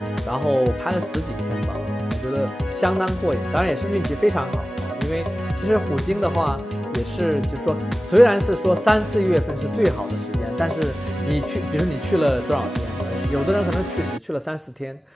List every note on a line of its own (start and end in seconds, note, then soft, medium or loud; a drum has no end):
0.00 0.63 B3 medium
0.00 2.56 B3 medium
0.00 0.63 D#4 medium
0.00 2.56 D#4 medium
0.00 0.63 G#4 medium
0.00 2.56 G#4 medium
0.00 0.11 A#4 medium
0.00 0.63 D#5 loud
0.06 0.15 G#2 medium
0.06 closed hi-hat soft
0.18 0.27 G#1 medium
0.18 0.58 B4 medium
0.18 kick loud
0.18 snare loud
0.18 clap medium
0.18 closed hi-hat medium
0.30 closed hi-hat soft
0.42 0.52 G#2 medium
0.42 closed hi-hat medium
0.54 closed hi-hat soft
0.66 0.76 G#1 loud
0.66 1.48 B3 medium
0.66 1.48 D#4 medium
0.66 1.48 G#4 medium
0.66 0.96 B4 loud
0.66 1.48 D#5 medium
0.66 kick loud
0.66 closed hi-hat medium
0.78 closed hi-hat soft
0.90 1.00 G#2 medium
0.90 snare medium
0.90 closed hi-hat medium
1.02 1.32 C#5 medium
1.02 closed hi-hat soft
1.15 1.34 G#1 medium
1.15 kick loud
1.15 snare loud
1.15 clap loud
1.15 closed hi-hat medium
1.27 closed hi-hat soft
1.39 1.48 G#2 loud
1.39 1.69 B4 medium
1.39 closed hi-hat medium
1.51 1.61 G#2 loud
1.51 2.57 B3 medium
1.51 2.57 D#4 medium
1.51 2.57 G#4 medium
1.51 2.57 D#5 loud
1.51 closed hi-hat soft
1.63 1.82 G#1 medium
1.63 kick loud
1.63 closed hi-hat medium
1.75 2.05 C#5 medium
1.75 closed hi-hat soft
1.87 1.97 G#2 medium
1.87 closed hi-hat soft
1.99 2.09 G#2 medium
1.99 closed hi-hat soft
2.11 2.21 G#1 medium
2.11 2.51 D#5 medium
2.11 kick loud
2.11 snare loud
2.11 clap medium
2.11 closed hi-hat medium
2.23 closed hi-hat soft
2.35 2.45 G#2 medium
2.35 closed hi-hat medium
2.48 closed hi-hat soft
2.60 2.69 F#1 medium
2.60 6.43 F#3 medium
2.60 3.42 B3 medium
2.60 3.41 C#4 medium
2.60 3.41 F#4 medium
2.60 6.43 F#4 medium
2.60 6.43 B4 medium
2.60 2.90 B4 loud
2.60 3.41 C#5 medium
2.60 6.43 C#5 medium
2.60 kick loud
2.60 closed hi-hat medium
2.72 closed hi-hat soft
2.84 2.94 F#2 medium
2.84 closed hi-hat medium
2.96 3.26 C#5 medium
2.96 closed hi-hat soft
3.08 3.28 F#1 medium
3.08 kick loud
3.08 snare loud
3.08 clap loud
3.08 closed hi-hat medium
3.20 closed hi-hat soft
3.32 3.42 F#2 medium
3.32 3.62 B4 medium
3.32 closed hi-hat medium
3.44 3.54 F#2 loud
3.44 4.50 B3 medium
3.44 4.50 C#4 medium
3.44 4.50 F#4 medium
3.44 4.50 C#5 loud
3.44 closed hi-hat soft
3.56 3.66 F#1 loud
3.56 kick loud
3.56 closed hi-hat medium
3.69 3.99 C#5 medium
3.69 closed hi-hat soft
3.81 3.90 F#2 loud
3.81 closed hi-hat soft
3.93 4.03 F#2 medium
3.93 closed hi-hat soft
4.05 4.15 F#1 medium
4.05 4.45 D#5 medium
4.05 kick loud
4.05 snare loud
4.05 clap medium
4.05 closed hi-hat medium
4.17 closed hi-hat soft
4.29 4.39 F#2 medium
4.29 closed hi-hat medium
4.41 closed hi-hat soft
4.53 4.63 F#1 medium
4.53 5.35 B3 medium
4.53 5.35 C#4 medium
4.53 5.35 F#4 medium
4.53 4.83 C#5 loud
4.53 5.35 C#5 medium
4.53 kick loud
4.53 closed hi-hat medium
4.66 closed hi-hat soft
4.77 4.87 F#2 medium
4.77 snare medium
4.77 closed hi-hat medium
4.90 5.19 D#5 medium
4.90 closed hi-hat soft
5.02 5.21 F#1 medium
5.02 kick loud
5.02 snare loud
5.02 clap loud
5.02 closed hi-hat medium
5.14 closed hi-hat soft
5.26 5.36 F#2 loud
5.26 5.56 C#5 medium
5.26 closed hi-hat medium
5.38 5.48 F#2 loud
5.38 5.72 B3 medium
5.38 5.72 C#4 medium
5.38 5.72 F#4 medium
5.38 5.72 C#5 loud
5.38 closed hi-hat soft
5.50 5.70 F#1 medium
5.50 kick loud
5.50 closed hi-hat medium
5.62 5.92 B4 medium
5.62 closed hi-hat soft
5.74 5.84 F#2 medium
5.74 6.20 B3 medium
5.74 6.20 C#4 medium
5.74 6.20 F#4 medium
5.74 6.20 C#5 medium
5.74 closed hi-hat soft
5.86 5.96 F#2 medium
5.86 closed hi-hat soft
5.98 6.08 F#1 loud
5.98 6.38 G#4 medium
5.98 kick loud
5.98 snare loud
5.98 clap loud
5.98 closed hi-hat medium
5.98 high tom medium
6.11 closed hi-hat soft
6.11 high tom medium
6.23 6.42 F#2 loud
6.23 6.44 B3 loud
6.23 6.44 C#4 medium
6.23 6.44 F#4 medium
6.23 6.44 C#5 loud
6.23 closed hi-hat medium
6.35 closed hi-hat soft
6.35 mid tom medium
6.47 6.57 G#1 medium
6.47 6.77 G#3 medium
6.47 7.29 B3 medium
6.47 10.30 B3 medium
6.47 7.29 D#4 medium
6.47 10.30 D#4 medium
6.47 6.77 G#4 medium
6.47 7.29 G#4 medium
6.47 10.30 G#4 medium
6.47 7.29 D#5 medium
6.47 kick loud
6.47 closed hi-hat medium
6.47 riser medium
6.59 closed hi-hat soft
6.71 6.81 G#2 medium
6.71 open hi-hat loud
6.83 7.13 A#3 medium
6.83 7.13 A#4 medium
6.83 closed hi-hat soft
6.95 7.15 G#1 medium
6.95 kick loud
6.95 snare loud
6.95 clap medium
6.95 closed hi-hat medium
7.07 closed hi-hat soft
7.19 7.29 G#2 medium
7.19 7.49 G#3 medium
7.19 7.49 G#4 medium
7.19 open hi-hat loud
7.31 7.41 G#2 loud
7.31 8.38 B3 medium
7.31 8.38 D#4 medium
7.31 8.38 G#4 medium
7.31 8.38 D#5 loud
7.31 closed hi-hat soft
7.44 7.53 G#1 medium
7.44 kick loud
7.44 closed hi-hat medium
7.56 7.86 A#3 medium
7.56 7.86 A#4 medium
7.56 closed hi-hat soft
7.68 7.77 G#2 loud
7.68 open hi-hat loud
7.80 7.90 G#2 medium
7.80 closed hi-hat soft
7.92 8.02 G#1 medium
7.92 8.32 B3 medium
7.92 8.32 B4 medium
7.92 kick loud
7.92 snare loud
7.92 clap medium
7.92 closed hi-hat medium
8.04 closed hi-hat soft
8.16 8.26 G#2 medium
8.16 open hi-hat loud
8.29 closed hi-hat soft
8.40 8.50 G#1 medium
8.40 8.70 B3 medium
8.40 9.22 B3 medium
8.40 9.22 D#4 medium
8.40 9.22 G#4 medium
8.40 8.70 B4 loud
8.40 9.22 D#5 medium
8.40 kick loud
8.40 closed hi-hat medium
8.53 open hi-hat medium
8.65 8.74 G#2 medium
8.65 open hi-hat loud
8.77 9.07 C#4 medium
8.77 9.07 C#5 medium
8.77 closed hi-hat soft
8.89 9.08 G#1 medium
8.89 kick loud
8.89 snare loud
8.89 clap medium
8.89 closed hi-hat medium
9.01 closed hi-hat soft
9.13 9.23 G#2 loud
9.13 9.43 B3 medium
9.13 9.43 B4 medium
9.13 open hi-hat loud
9.25 9.35 G#2 loud
9.25 10.31 B3 medium
9.25 10.31 D#4 medium
9.25 10.31 G#4 medium
9.25 10.31 D#5 loud
9.25 closed hi-hat soft
9.37 9.57 G#1 medium
9.37 kick loud
9.37 closed hi-hat medium
9.49 9.79 C#4 medium
9.49 9.79 C#5 medium
9.49 closed hi-hat soft
9.61 9.71 G#2 medium
9.61 open hi-hat loud
9.73 9.83 G#2 loud
9.73 closed hi-hat soft
9.86 9.95 G#1 medium
9.86 10.25 D#4 medium
9.86 10.25 D#5 medium
9.86 kick loud
9.86 snare loud
9.86 clap medium
9.86 closed hi-hat medium
9.98 closed hi-hat soft
10.10 10.19 G#2 medium
10.10 open hi-hat medium
10.22 closed hi-hat soft
10.34 10.44 F#1 loud
10.34 14.17 F#3 medium
10.34 10.64 B3 medium
10.34 11.16 B3 medium
10.34 11.16 C#4 medium
10.34 11.16 F#4 medium
10.34 14.17 F#4 medium
10.34 10.64 B4 loud
10.34 14.17 B4 medium
10.34 11.16 C#5 medium
10.34 12.26 C#5 medium
10.34 kick loud
10.34 closed hi-hat medium
10.46 closed hi-hat soft
10.58 10.68 F#2 medium
10.58 open hi-hat loud
10.70 11.00 C#4 medium
10.70 11.00 C#5 loud
10.70 closed hi-hat soft
10.82 11.02 F#1 medium
10.82 kick loud
10.82 snare loud
10.82 clap medium
10.82 closed hi-hat medium
10.95 closed hi-hat soft
11.06 11.16 F#2 loud
11.06 11.37 B3 medium
11.06 11.37 B4 medium
11.06 open hi-hat loud
11.19 11.28 F#2 loud
11.19 12.25 B3 medium
11.19 12.25 C#4 medium
11.19 12.25 F#4 medium
11.19 12.25 C#5 loud
11.19 closed hi-hat soft
11.31 11.40 F#1 loud
11.31 kick loud
11.31 closed hi-hat medium
11.43 11.73 C#4 medium
11.43 11.73 C#5 medium
11.43 closed hi-hat soft
11.55 11.65 F#2 loud
11.55 open hi-hat loud
11.67 11.77 F#2 medium
11.67 closed hi-hat soft
11.79 11.89 F#1 medium
11.79 12.19 D#4 medium
11.79 12.19 D#5 medium
11.79 kick loud
11.79 snare loud
11.79 clap medium
11.79 closed hi-hat medium
11.91 closed hi-hat soft
12.03 12.13 F#2 medium
12.03 open hi-hat medium
12.15 closed hi-hat soft
12.27 12.37 F#1 loud
12.27 13.09 B3 medium
12.27 12.57 C#4 medium
12.27 13.09 C#4 medium
12.27 13.09 F#4 medium
12.27 13.09 C#5 medium
12.27 12.57 C#5 loud
12.27 14.19 D#5 loud
12.27 kick loud
12.27 closed hi-hat medium
12.40 open hi-hat medium
12.51 12.61 F#2 loud
12.51 open hi-hat loud
12.64 12.94 D#4 medium
12.64 12.94 D#5 medium
12.64 closed hi-hat soft
12.76 12.95 F#1 medium
12.76 kick loud
12.76 snare loud
12.76 clap medium
12.76 closed hi-hat medium
12.88 closed hi-hat soft
13.00 13.10 F#2 loud
13.00 13.30 C#4 medium
13.00 13.30 C#5 medium
13.00 open hi-hat loud
13.12 13.22 F#2 loud
13.12 13.46 B3 medium
13.12 13.46 C#4 medium
13.12 13.46 F#4 medium
13.12 13.46 C#5 loud
13.12 closed hi-hat soft
13.24 13.44 F#1 medium
13.24 kick loud
13.24 closed hi-hat medium
13.36 13.66 E4 medium
13.36 13.66 E5 medium
13.36 closed hi-hat soft
13.48 13.58 F#2 medium
13.48 13.94 B3 medium
13.48 13.94 C#4 medium
13.48 13.94 F#4 medium
13.48 13.94 C#5 medium
13.48 open hi-hat loud
13.60 13.70 F#2 loud
13.60 closed hi-hat soft
13.73 13.82 F#1 loud
13.73 14.12 G#4 medium
13.73 14.12 G#5 medium
13.73 kick loud
13.73 snare loud
13.73 clap medium
13.73 closed hi-hat medium
13.85 closed hi-hat soft
13.97 14.06 F#2 medium
13.97 14.18 B3 loud
13.97 14.18 C#4 medium
13.97 14.18 F#4 medium
13.97 14.18 C#5 loud
13.97 open hi-hat loud
14.09 closed hi-hat soft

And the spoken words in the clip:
然后拍了十几天吧啊，我觉得相当过瘾，当然也是运气非常好啊，因为其实虎鲸的话也是就是说，虽然是说三四月份是最好的时间，但是你去，比如说你去了多少天，呃，有的人可能去只去了三四天，